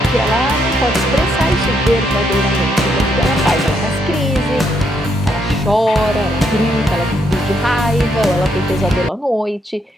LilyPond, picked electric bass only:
\new Staff \with { instrumentName = "Picked electric bass" } { \clef bass \time 4/4 \key g \minor \tempo 4 = 132 c,8 c,8 c,8 c,8 c,8 c,8 c,8 c,8 | c,8 c,8 c,4 c,8 c,8 fis,,4 | g,,4 g,,8 d,8 g,,8 g,,8 g,,8 bes,,8 | g,,8 r8 f,,4 d,4 bes,,8 g,,8 |
g,,4 g,,8 d,8 g,,8 g,,8 g,,8 bes,,8 | }